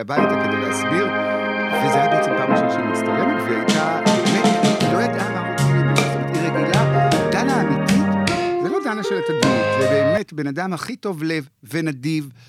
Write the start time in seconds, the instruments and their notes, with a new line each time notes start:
0.16 grand piano G#2 C4 G4 G#4, tonewheel organ G#3 D#4 C5 G5
0.21 grand piano D#5
1.72 grand piano A#4 G5
1.93 grand piano G#4 F5
2.11 grand piano G4 D#5
2.30 grand piano D#4 C5
2.48 grand piano A2 C4 F4 A4, tonewheel organ A3 D#4 F4 C5
2.52 grand piano D#5
3.68 snare
4.05 grand piano G4 D#5 A5, snare
4.24 grand piano G5, snare
4.42 grand piano A4 F5, snare
4.61 grand piano G4 D#5, snare
4.79 picked electric bass A#1, grand piano A#2 A#3 F4 G#4, tonewheel organ G#3 C#4 F4 A#4, kick, closed hi-hat
4.83 grand piano C5
4.90 grand piano C#5
5.19 closed hi-hat
5.58 picked electric bass C#2, closed hi-hat
5.96 cross-stick, closed hi-hat
6.34 closed hi-hat
6.55 grand piano D#4 C5
6.74 picked electric bass C#2, grand piano G4 D#5, kick, closed hi-hat
6.94 grand piano G#4 F5
7.11 picked electric bass D#2, grand piano D#3 A#3 D#4 F4 C#5, tonewheel organ G3 C#4 D#4 A#4, kick, closed hi-hat
7.20 grand piano G4
7.49 closed hi-hat
7.88 picked electric bass G2, kick, closed hi-hat
8.27 alto saxophone F4, kick, crash
8.66 alto saxophone G4
9.04 alto saxophone A#4
9.42 picked electric bass G#1, grand piano G#2 G#3 D#4 G5, alto saxophone C5, kick, crash
9.46 grand piano C6
9.81 alto saxophone D#5, closed hi-hat